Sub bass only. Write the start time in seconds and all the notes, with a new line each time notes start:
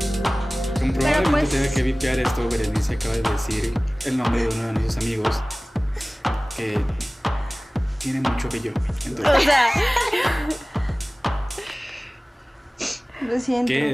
0.01 G1
0.51 G1
1.01 G1
1.51 G1
2.01 G1
2.51 G1
3.01 G1
3.51 G1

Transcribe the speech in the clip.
como probablemente pues- tenga que vipear esto, Berenice acaba de decir el nombre de uno de nuestros amigos que tiene mucho bello. o Entonces, sea, Lo siento, ¿Qué?